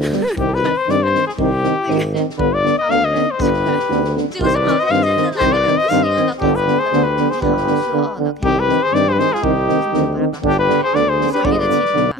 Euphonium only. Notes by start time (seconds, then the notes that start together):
0.12 G3
0.38 D#3
0.62 D#3
0.87 D#3
1.13 D#3
1.39 D#3
1.64 D#3
1.89 D#3
2.14 D#3
2.38 D3
2.64 D3
2.89 D3
3.15 D3
3.40 D3
3.66 D3
3.91 D3
4.15 D3
4.41 D#3
4.65 D#3
4.90 D#3
5.17 D#3
5.40 D#3
5.66 D#3
5.91 D#3
6.17 D#3
6.43 D3
6.67 D3
6.93 D3
7.19 D3
7.43 D3
7.69 D3
7.94 D3
8.20 D3
8.44 D#3
8.69 D#3
8.94 D#3
9.18 D#3
9.43 D#3
9.69 D#3
9.93 D#3
10.19 D#3
10.43 D3
10.69 D3
10.94 D3
11.19 D3
11.44 D3
11.68 D3
11.94 D3